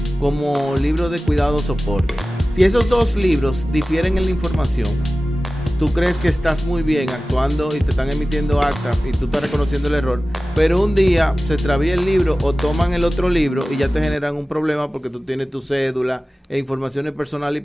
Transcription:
Already playing: D#3 F#3 A#3 F4
0.05 F#1, closed hi-hat
0.20 D#1
0.56 clap, closed hi-hat
0.77 A#1, kick, closed hi-hat
0.97 closed hi-hat
1.17 closed hi-hat
1.28 D#1, kick
1.38 D#1, kick, closed hi-hat
1.58 closed hi-hat
1.79 closed hi-hat
1.99 D#1, kick
2.09 cross-stick
2.19 A#2, clap, closed hi-hat
2.40 D#1, kick, closed hi-hat
2.60 D#1, kick, closed hi-hat
2.81 D#1, kick, cross-stick, closed hi-hat, open hi-hat
2.88 closed hi-hat
2.94 closed hi-hat
3.01 A#1 C#3 F3, kick, closed hi-hat
3.22 closed hi-hat
3.32 closed hi-hat
3.83 clap, closed hi-hat
4.03 A#1, kick, closed hi-hat
4.24 closed hi-hat
4.44 closed hi-hat
4.54 A#1, kick
4.64 A#1, kick, closed hi-hat
4.85 closed hi-hat
5.05 closed hi-hat
5.46 clap, closed hi-hat
5.66 A#1, kick, closed hi-hat
5.87 A#1, kick, closed hi-hat
6.07 clap, closed hi-hat, open hi-hat
6.14 closed hi-hat
6.21 closed hi-hat
6.28 D#1 D#3 F#3 A#3, kick, closed hi-hat
6.48 closed hi-hat
6.58 F#1, closed hi-hat
6.74 D#1
7.09 clap, closed hi-hat
7.30 A#1, kick, closed hi-hat
7.50 closed hi-hat
7.71 closed hi-hat
7.81 D#1, kick
7.91 D#1, kick, closed hi-hat
8.11 closed hi-hat
8.32 closed hi-hat
8.52 D#1, kick
8.62 cross-stick
8.72 A#2, clap, closed hi-hat
8.93 D#1, kick, closed hi-hat
9.13 D#1, kick, closed hi-hat
9.34 snare, closed hi-hat, open hi-hat
9.41 snare, closed hi-hat
9.47 closed hi-hat
9.54 A#1 C#3 F3 A#3 F4, kick, closed hi-hat
9.75 closed hi-hat
9.85 closed hi-hat
10.36 clap, closed hi-hat
10.56 A#1, kick, closed hi-hat
10.77 closed hi-hat
10.97 closed hi-hat
11.07 A#1, kick
11.18 A#1, kick, closed hi-hat
11.38 closed hi-hat
11.58 closed hi-hat
11.99 clap, closed hi-hat
12.19 A#1, kick, closed hi-hat
12.40 A#1, kick, closed hi-hat
12.60 clap, closed hi-hat, open hi-hat
12.67 closed hi-hat
12.74 closed hi-hat
12.81 D#1 D#3 F#3 F4, kick, closed hi-hat
13.01 closed hi-hat
13.11 F#1, closed hi-hat
13.27 D#1
13.62 clap, closed hi-hat
13.83 A#1, kick, closed hi-hat
14.03 closed hi-hat

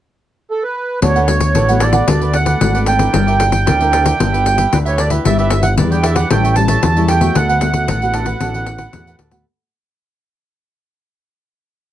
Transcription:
0.50 A4
0.63 B4
1.02 D2 D3 A3 B3 D4 F#4 A4 B4 C#5 F#5, pandeiro
1.15 A4 B4 F#5, pandeiro
1.27 A3 B3 F#4, muted cavaquinho stroke, pandeiro
1.40 pandeiro
1.55 A1 A2 D4 A4 B4 F#5, pandeiro
1.69 A3 B3 F#4 A4 B4 F#5, pandeiro
1.80 D4 A4 B4 D5 F#5, pandeiro
1.93 A4 B4 F#5, pandeiro
2.08 D2 D3 A3 B3 D4 F#4 A4 B4 D5, pandeiro
2.21 A4 B4 D5, pandeiro
2.33 F#5, muted cavaquinho stroke, pandeiro
2.45 A4 B4 D5, pandeiro
2.61 G#1 D3 A3 B3 F#4, pandeiro
2.75 A4 B4 D5, pandeiro
2.86 D4 A4 B4 D5 G5, pandeiro
2.98 D4 E4 A4 A#4 B4 D5, pandeiro
3.13 G1 G3 G4 A#4 D5 E5, pandeiro
3.27 A#4 D5 E5, pandeiro
3.39 D4 E4 A#4, muted cavaquinho stroke, pandeiro
3.52 pandeiro
3.66 D2 D3 G4 A#4 D5 E5, pandeiro
3.80 D4 E4 A#4 D5 E5, pandeiro
3.91 G4 A#4 D5 E5, pandeiro
4.04 A#4 D5 E5, pandeiro
4.19 G1 G3 D4 E4 G4 B4 E5, pandeiro
4.32 G4 B4 E5, pandeiro
4.46 pandeiro
4.57 G4 B4 E5, pandeiro
4.73 D2 D3 D4 E4 B4, pandeiro
4.85 G4 B4 C#5 E5, pandeiro
4.97 D4 G4 B4 D5 E5, pandeiro
5.10 D4 E4 G4 B4 E5, pandeiro
5.25 G1 G3 E4 G4 B4 D5 E5, pandeiro
5.38 G4 B4 D5 E5, pandeiro
5.50 D4 E4 B4, muted cavaquinho stroke, pandeiro
5.63 F#5, pandeiro
5.77 E2 G3 E4 G4 B4 D5, pandeiro
5.91 D4 E4 G4 B4 D5 G5, pandeiro
6.03 E4 G4 B4 D5 E5, pandeiro
6.15 G4 B4 D5 F#5, pandeiro
6.30 A1 A2 G3 C#4 E4 G4 A4 C#5 E5 G5, pandeiro
6.44 A4 C#5 E5, pandeiro
6.56 G3 C#4 E4 A5, muted cavaquinho stroke, pandeiro
6.68 A4 C#5 E5, pandeiro
6.83 E2 E3, pandeiro
6.96 G3 C#4 E4 A4 C#5 E5, pandeiro
7.08 G4 A4 C#5 E5 G5, pandeiro
7.20 A3 B3 F#4 A4 C#5 E5, pandeiro
7.35 D2 D3 D4 A4 B4 F#5, pandeiro
7.49 A4 B4 F#5, pandeiro
7.61 A3 B3 F#4, pandeiro
7.74 pandeiro
7.88 A1 A2 D4 A4 B4 F#5, pandeiro
8.02 A3 B3 F#4 A4 B4 F#5, pandeiro
8.14 D4 A4 B4 F#5, pandeiro
8.26 A4 B4 F#5, pandeiro
8.40 A1 D3 A3 B3 D4 F#4 A4 B4 F#5, pandeiro
8.54 A4 B4 F#5, pandeiro
8.66 pandeiro
8.78 A4 B4 F#5, pandeiro
8.93 E2 A2 A3 B3 F#4, pandeiro
9.07 A4 B4 F#5, pandeiro
9.19 D2 D4 A4 B4 F#5, pandeiro
9.31 A3 B3 F#4 A4 B4 F#5, pandeiro

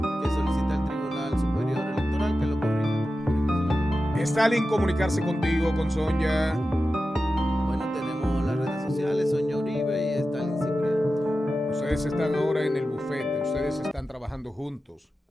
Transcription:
Already playing: D#3 C4
0.03 G3 D#6
0.25 C2 D#3 A#5
0.46 C4 C6
0.68 D#3
0.90 C4
1.11 D#3 D6
1.32 A#1 C4
1.54 C3 D#3
1.76 G3 A5
1.97 D2 D3 A5
2.19 A3 C6
2.41 D3
2.62 A2 A3
2.83 D3 D6
3.05 A3
3.27 D2 D3
3.48 F2 F3 D#6
3.70 D2 D3 A5
3.91 A3 C6
4.13 D3
4.35 A3
4.56 D3 D6
4.78 D2 A3
5.00 D3
5.11 A2
5.21 F3 A5
5.43 C2 D#3 G5
5.64 C4 C6
5.86 D#3
6.07 C2 C4
6.29 D#3 D6
6.50 C3 C4
6.62 C2
6.72 D#2 D#3
6.94 G3 D#6
7.15 C2 D#3 A#5
7.37 C4 C6
7.59 D#3
7.80 C4
8.02 D#3 D6
8.23 A#1 C4
8.45 C3 D#3
8.66 G3 A5
8.88 D3 A4
9.10 A3 C5
9.31 D3
9.53 A3
9.74 D3 D5
9.96 A3
10.18 D3
10.39 F3 D#5
10.61 D3 A4
10.82 A3 C5
11.04 D3
11.25 A3
11.47 D3 D5
11.69 A3
11.90 D3
12.12 F3 A4
12.33 D#3 G4
12.55 C4 C5
12.76 D#3
12.98 C4
13.20 D#3 D5
13.41 C4
13.63 D#3
13.84 G3 D#5

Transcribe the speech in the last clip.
que solicita al Tribunal Superior Electoral que lo corrija jurisdiccionalmente. Stalin, comunicarse contigo, con Sonia. Bueno, tenemos las redes sociales, Sonia Uribe y Stalin Ciprián. Ustedes están ahora en el bufete, ustedes están trabajando juntos.